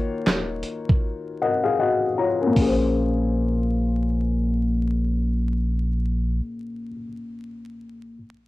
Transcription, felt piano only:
Already playing: D#3 A#3 F4 F#4 C#5
1.42 A#4 D#5 F#5
1.64 G#4 F5
1.79 F#4 D#5 F#5
2.18 F4 C#5 A#5
2.41 C#4 A#4
2.47 A#2
2.52 A#3
2.57 C#4
2.62 G#4
2.67 C5

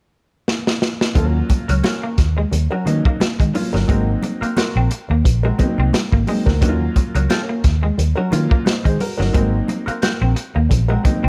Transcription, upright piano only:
1.14 F#3 A#3 C#4 F4
2.85 F#3 A#3 C#4 D#4
3.54 F#3 A#3 C#4 F4
3.88 F#3 A#3 C4 D#4
5.58 F#3 A#3 C4 D#4
6.27 F#3 A#3 C4 D#4
6.61 F#3 A#3 C#4 D#4
6.69 F4
8.31 F#3 A#3 C#4 F4
8.67 C5 D#5
8.86 G#4 C5
9.01 F#4 A#4
9.20 D#4 F#4
9.34 F#3 A#3 C4 D#4
11.04 F#3 A#3 C4 D#4

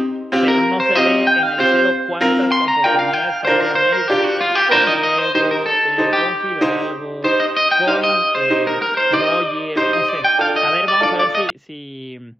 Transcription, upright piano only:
0.32 C4 F4 G4
0.96 C4 F4 G4
1.58 C4 F4 G4
2.21 C4 F4 A#4
2.85 D4 F4 A#4
3.47 D4 F4 A#4
4.10 D4 F4 G4
4.72 D4 F4 A#4
5.35 D#4 G4 C5
5.98 D#4 G4 C5
6.61 D#4 G4 C5
7.24 D#4 G4 C5
7.87 D#4 G4 C5
8.50 D#4 G4 C5
9.12 D#4 G4 C5
9.76 D#4 G4 C5
10.38 D4 F4 A4
11.01 D4 F4 A4

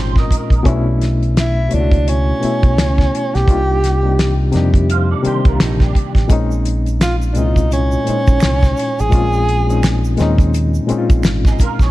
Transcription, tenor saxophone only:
1.39 E4
1.74 D4
2.09 C#4
3.35 G4
7.02 F4
7.33 D4
7.38 D#4
7.73 C#4
9.00 G#4

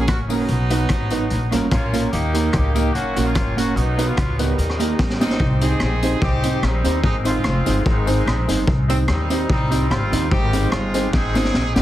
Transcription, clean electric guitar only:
0.29 A#3 C#4 F#4 A#4
0.70 B3 D#4 F#4 B4
1.11 B3 D#4 F#4 B4
1.51 A#3 C#4 F4 A#4
1.93 A#3 C#4 F4 A#4
2.33 A#3 D#4 G4 A#4
2.75 A#3 D#4 G4 A#4
3.16 A#3 C#4 F#4 A#4
3.36 muted clean electric guitar stroke
3.57 A#3 C#4 F#4 A#4
3.98 B3 D#4 F#4 B4
4.39 B3 D#4 F#4 B4
4.79 A#3 D#4 G4 A#4
5.21 A#3 D#4 G4 A#4
5.62 C4 D#4 G4 C5
6.02 C4 D#4 G4 C5
6.44 C4 D#4 G4 C5
6.63 muted clean electric guitar stroke
6.84 C4 D#4 G4 C5
7.25 C4 D#4 G#4 C5
7.66 C4 D#4 G#4 C5
8.08 C4 D#4 G#4 C5
8.48 C4 D#4 G#4 C5
8.89 C4 D#4 G4 C5
9.30 C4 D#4 G4 C5
9.71 C4 D#4 G4 C5
9.90 muted clean electric guitar stroke
10.11 C4 D#4 G4 C5
10.53 C4 D#4 G#4 C5
10.94 C4 D#4 G#4 C5
11.35 C4 D#4 G#4 C5
11.76 C4 D#4 G#4 C5

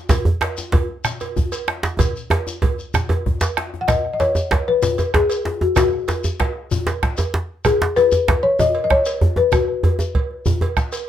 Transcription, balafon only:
3.81 F#5
3.88 D#5
4.13 D#5
4.20 C#5
4.68 B4
5.14 G#4
5.62 F#4
5.77 F#4
7.65 G#4
7.96 B4
8.43 C#5
8.60 D#5
8.84 D#5
8.91 C#5
9.37 B4
9.53 F#4

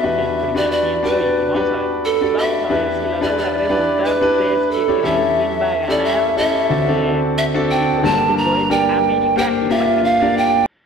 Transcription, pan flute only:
Already playing: E5
0.57 D5
0.71 D5
1.05 B4
2.05 A4
2.38 E5
3.23 D5
3.38 D5
4.05 B4
4.71 A4
5.05 E5
5.90 D5
6.05 E5
6.38 E5
7.38 E5
7.71 G5
8.05 A5
8.38 A#5
8.71 G5
9.38 G5
9.71 E5
10.04 F5
10.38 G5

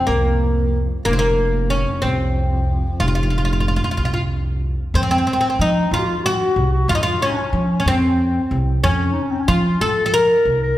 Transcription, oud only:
0.07 A#3
1.05 A#3
1.13 C4
1.19 A#3
1.70 C#4
2.02 C4
3.00 F4
3.08 F4
3.15 F4
3.23 F4
3.30 F4
3.38 F4
3.45 F4
3.53 F4
3.60 F4
3.68 F4
3.76 F4
3.84 F4
3.91 F4
3.97 F4
4.05 F4
4.14 F4
4.95 C4
5.03 C4
5.11 C4
5.18 C4
5.27 C4
5.33 C4
5.41 C4
5.50 C4
5.61 D#4
5.94 F4
6.26 F#4
6.89 F4
6.95 D#4
7.03 F4
7.22 C#4
7.80 C#4
7.88 C4
8.84 C#4
9.48 F4
9.81 A4
10.06 A4
10.14 A#4

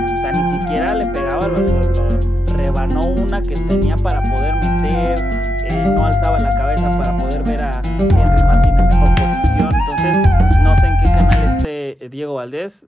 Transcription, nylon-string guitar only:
0.33 F3
0.60 F3
0.75 C4
1.02 A#3
1.40 E3
1.56 G3
1.67 F3
2.09 A#3
2.47 F3
2.75 F3
2.90 C4
3.17 A#3
3.55 E3
3.70 G3
3.81 F3
4.24 A#3
4.62 F3
4.89 F3
5.04 C4
5.31 A#3
5.69 E3
5.85 G3
5.96 F3
6.38 A#3
6.77 F3
7.03 F3
7.18 C4
7.45 A#3
7.84 E3
7.99 G3
8.11 F3
8.52 A#3
8.91 F3
9.17 F3
9.33 C4
9.59 A#3
9.98 E3
10.13 G3
10.24 F3
10.67 A#3
11.05 F3
11.31 F3
11.46 C4

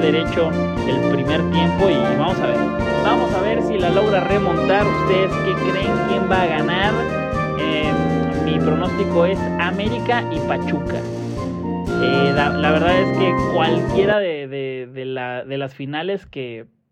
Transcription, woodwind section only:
Already playing: F4 D5
0.78 F4 D5
1.79 F4 D5
2.30 F4 D5
2.80 F4 D5
3.80 G4 C5
4.81 F4 A4
5.82 F4 A#4
6.83 G4 C5
7.85 A#4 C#5
8.86 F4 D5
9.37 F4 D#5
9.87 F4 D5
11.87 F4 D5
12.88 F4 D#5
13.88 F4 D5

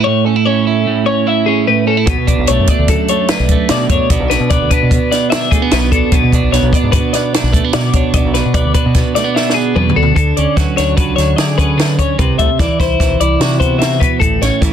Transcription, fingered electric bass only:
2.07 B1
2.18 B2
2.39 B1
2.49 B1
2.59 F#2
2.79 D2
3.40 B1
3.70 B2
3.89 F#2
4.10 B1
4.20 B1
4.40 B2
4.51 B1
4.62 D2
4.83 B2
5.72 B1
6.12 B1
6.23 B2
6.43 B1
6.53 B1
6.62 B1
6.83 G#2
7.43 B1
7.74 B2
7.94 B1
8.14 B1
8.25 B1
8.46 B2
8.54 B1
8.65 D2
8.86 B2
9.76 E2
9.96 D2
10.16 D2
10.38 D2
10.57 D2
10.78 D2
10.97 C#2
11.18 D2
11.38 D3
12.19 C2
12.39 C2
12.59 C2
12.79 C2
13.00 B1
13.20 C2
13.40 C3
14.21 A1
14.41 A1
14.62 A1

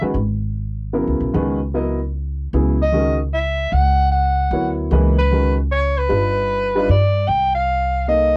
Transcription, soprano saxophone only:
2.82 D#5
3.34 E5
3.73 F#5
4.12 F#5
5.18 B4
5.72 C#5
5.98 B4
6.90 D5
7.28 G5
7.55 F5
8.08 D#5

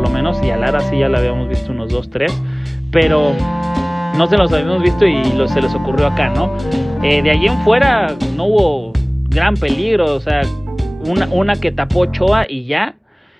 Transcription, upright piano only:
Already playing: E3 G3 A3 C4 E4
3.02 D3 A3 C4 E4
4.87 F3 A3 C4 E4
5.61 F3 G#3 B3 D4
6.34 F3 G#3 B3 D4
7.83 F3 G#3 B3 D4
10.43 D#4 C5
10.67 C4 A4
10.80 A#3 G4
11.04 G3 D#4
11.16 G#3 A#3 C#4 D#4

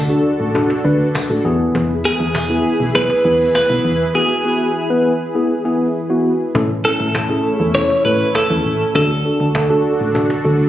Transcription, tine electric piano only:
0.09 D4 F#4 A4
0.54 D4 F#4 A4
0.84 D4 F#4 B4
1.29 D4 F#4 A4
1.45 B3 E4 G#4
2.05 B3 E4 G#4
2.50 B3 E4 G#4
2.95 B3 E4 G#4
3.25 B3 E4 G#4
3.70 B3 E4 B4
4.15 B3 E4 F#4
4.45 B3 E4 F#4
4.90 B3 E4 B4
5.35 B3 E4 G#4
5.65 B3 E4 G#4
6.10 B3 E4 F#4
6.55 C#4 E4 A4
6.85 C#4 E4 A4
7.29 C#4 E4 G#4
7.75 C#4 E4 A4
8.05 C#4 E4 A4
8.50 C#4 E4 A4
8.95 D4 F#4 A4
9.25 D4 F#4 A4
9.69 D4 F#4 A4
10.14 D4 F#4 A4
10.44 D4 F#4 A4

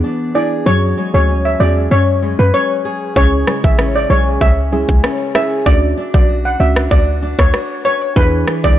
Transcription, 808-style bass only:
0.66 F#2
1.14 D2
1.60 E2
1.91 F#2
2.39 F#2
3.16 C#2
3.64 A1
4.10 B1
4.41 C#2
4.89 C#2
5.66 D2
6.14 B1
6.60 C#2
6.91 D2
7.39 D2
8.16 E2
8.64 C#2

